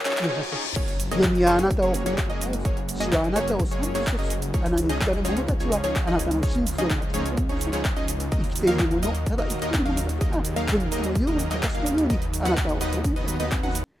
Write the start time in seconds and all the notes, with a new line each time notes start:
Already playing: C#3 F3 G#3 C#4 F4, reverse cymbal, riser
0.05 C#2 F3 C#4 D#4 G#4 C#5, clap, open hi-hat
0.11 clap
0.17 clap, closed hi-hat
0.23 clap
0.29 F3 C#4 D#4 G#4 C#5
0.41 high tom
0.52 F3 C#4 D#4 G#4 C#5, mid tom
0.64 mid tom
0.76 F#1 C#3 F#3 G#3 A#3 C#4 F#4 G#4 C#5, kick, closed hi-hat, crash, impact, shaker
0.88 open hi-hat, shaker
1.00 open hi-hat, shaker
1.11 F#1 F#3 A#3 C#4 G#4 D#5, closed hi-hat, shaker
1.23 kick, clap, closed hi-hat, shaker
1.35 closed hi-hat, shaker
1.47 F#1 F#3 A#3 C#4 G#4 C#5, open hi-hat, shaker
1.59 closed hi-hat, shaker
1.71 kick, closed hi-hat, shaker
1.82 F#1 F#3 A#3 C#4 G#4 C#5, closed hi-hat, shaker
1.94 open hi-hat, shaker
2.06 F#1 F#3 A#3 C#4 G#4 C#5, closed hi-hat, shaker
2.18 kick, clap, closed hi-hat, shaker
2.30 F#1 F#3 A#3 C#4 G#4 D#5, closed hi-hat, shaker
2.41 open hi-hat, shaker
2.53 closed hi-hat, shaker
2.65 F#1 F#3 A#3 C#4 G#4 C#5, kick, closed hi-hat, shaker
2.77 closed hi-hat, shaker
2.89 open hi-hat, shaker
3.00 F#1 F#3 A#3 C#4 G#4 D#5, closed hi-hat, shaker
3.12 kick, clap, closed hi-hat, shaker
3.24 closed hi-hat, shaker
3.36 F#1 F#3 A#3 C#4 G#4 C#5, open hi-hat, shaker
3.48 closed hi-hat, shaker
3.60 kick, closed hi-hat, shaker
3.71 F#1 F#3 A#3 C#4 G#4 C#5, closed hi-hat, shaker
3.83 open hi-hat, shaker
3.95 F#1 F#3 A#3 C#4 G#4 C#5, clap, closed hi-hat, shaker
4.07 kick, clap, closed hi-hat, shaker
4.18 F#1 F#3 A#3 C#4 G#4 D#5, closed hi-hat, shaker
4.30 open hi-hat, shaker
4.42 closed hi-hat, shaker
4.54 C#2 F3 G#3 C#4 D#4 F4 G#4 C#5, kick, closed hi-hat, shaker
4.66 open hi-hat, shaker
4.78 open hi-hat, shaker
4.89 C#2 F3 C#4 D#4 G#4 D#5, closed hi-hat, shaker
5.01 kick, clap, closed hi-hat, shaker
5.13 closed hi-hat, shaker
5.25 C#2 F3 C#4 D#4 G#4 C#5, open hi-hat, shaker
5.37 closed hi-hat, shaker
5.48 kick, closed hi-hat, shaker
5.60 C#2 F3 C#4 D#4 G#4 C#5, closed hi-hat, shaker
5.72 open hi-hat, shaker
5.84 C#2 F3 C#4 D#4 G#4 C#5, closed hi-hat, shaker
5.96 kick, clap, closed hi-hat, shaker
6.07 C#2 F3 C#4 D#4 G#4 D#5, closed hi-hat, shaker
6.19 open hi-hat, shaker
6.31 closed hi-hat, shaker
6.43 C#2 F3 C#4 D#4 G#4 C#5, kick, closed hi-hat, shaker
6.55 closed hi-hat, shaker
6.67 open hi-hat, shaker
6.78 C#2 F3 C#4 D#4 G#4 D#5, closed hi-hat, shaker
6.90 kick, clap, closed hi-hat, shaker
7.02 closed hi-hat, shaker
7.14 C#2 F3 C#4 D#4 G#4 C#5, open hi-hat, shaker
7.26 closed hi-hat, shaker
7.37 kick, closed hi-hat, shaker
7.49 C#2 F3 C#4 D#4 G#4 C#5, closed hi-hat, shaker
7.61 open hi-hat, shaker
7.73 C#2 F3 C#4 D#4 G#4 C#5, clap, closed hi-hat, shaker
7.85 kick, clap, closed hi-hat, shaker
7.96 C#2 F3 C#4 D#4 G#4 D#5, closed hi-hat, shaker
8.08 open hi-hat, shaker
8.20 closed hi-hat, shaker
8.32 D#2 A#2 D#3 F#3 A#3 D#4 F#4 A#4 D#5, kick, closed hi-hat, shaker
8.44 open hi-hat, shaker
8.56 open hi-hat, shaker
8.67 D#2 F#3 A#3 D#4 A#4 F5, closed hi-hat, shaker
8.79 kick, clap, closed hi-hat, shaker
8.91 closed hi-hat, shaker
9.03 D#2 F#3 A#3 D#4 A#4 D#5, open hi-hat, shaker
9.15 closed hi-hat, shaker
9.26 kick, closed hi-hat, shaker
9.38 D#2 F#3 A#3 D#4 A#4 D#5, closed hi-hat, shaker
9.50 open hi-hat, shaker
9.62 D#2 F#3 A#3 D#4 A#4 D#5, closed hi-hat, shaker
9.74 kick, clap, closed hi-hat, shaker
9.85 D#2 F#3 A#3 D#4 A#4 F5, closed hi-hat, shaker
9.97 open hi-hat, shaker
10.09 closed hi-hat, shaker
10.21 D#2 F#3 A#3 D#4 G#4 A#4 D#5, kick, closed hi-hat, shaker
10.33 closed hi-hat, shaker
10.45 open hi-hat, shaker
10.56 D#2 F#3 A#3 D#4 A#4 F5, closed hi-hat, shaker
10.68 kick, clap, closed hi-hat, shaker
10.80 closed hi-hat, shaker
10.92 D#2 F#3 A#3 D#4 A#4 D#5, open hi-hat, shaker
11.04 closed hi-hat, shaker
11.15 kick, closed hi-hat, shaker
11.27 D#2 F#3 A#3 D#4 A#4 D#5, closed hi-hat, shaker
11.39 open hi-hat, shaker
11.51 D#2 F#3 A#3 D#4 A#4 D#5, clap, closed hi-hat, shaker
11.63 kick, clap, closed hi-hat, shaker
11.74 D#2 F#3 A#3 D#4 A#4 F5, closed hi-hat, shaker
11.86 open hi-hat, shaker
11.98 closed hi-hat, shaker
12.10 D#2 B2 F#3 B3 D#4 F#4 B4 D#5, kick, closed hi-hat, shaker
12.22 open hi-hat, shaker
12.34 open hi-hat, shaker
12.45 D#2 F#3 B3 D#4 B4 F#5, closed hi-hat, shaker
12.57 kick, clap, closed hi-hat, shaker
12.69 closed hi-hat, shaker
12.81 D#2 F#3 B3 D#4 B4 D#5, open hi-hat, shaker
12.93 closed hi-hat, shaker
13.04 kick, closed hi-hat, shaker
13.16 D#2 F#3 B3 D#4 B4 D#5, closed hi-hat, shaker
13.28 open hi-hat, shaker
13.40 D#2 F#3 B3 D#4 B4 D#5, closed hi-hat, shaker
13.52 kick, clap, closed hi-hat, shaker
13.63 D#2 F#3 B3 D#4 B4 F#5, closed hi-hat, shaker
13.75 open hi-hat, shaker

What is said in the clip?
18節 読みはあなたを褒めたたえず死はあなたを賛美せず穴に下る者たちはあなたの真実を待ち望めません。生きている者ただ生きている者だけが今日のように私のようにあなたを褒めたたえます。